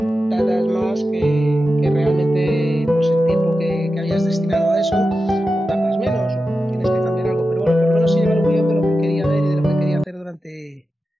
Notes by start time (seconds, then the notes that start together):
Already playing: A2 C#5
0.00 A3
0.39 G4 B4
0.81 A4
1.22 D3 A4
1.66 A3
1.85 G4
2.06 F#4 A4
2.47 A3 A#4
2.88 E3 B4
3.29 G3 C#5
3.70 G4
4.11 G3 D5
4.53 E4 E5
4.92 G3 F#5
5.11 A5
5.29 G4 G5
5.47 F#5
5.69 G3 E5
6.06 B2 D#5
6.47 A3
6.84 F#4 C#5
7.25 A4
7.66 E3 B4
8.06 G3
8.25 A4
8.44 D4 B4
8.83 G4
9.24 D3 C#5
9.64 F#3 D5